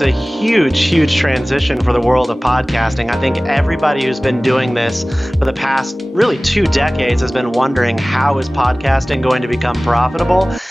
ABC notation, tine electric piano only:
X:1
M:4/4
L:1/8
Q:1/4=68
K:Eb
V:1 name="Tine electric piano"
[B,DEG]6- [B,DEG] [A,CEB] | [A,CEG]6- [A,CEG] [A,CEB] | [B,DFG]6- [B,DFG] [B,CEB] |]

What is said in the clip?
a huge, huge transition for the world of podcasting. I think everybody who's been doing this for the past really two decades has been wondering how is podcasting going to become profitable?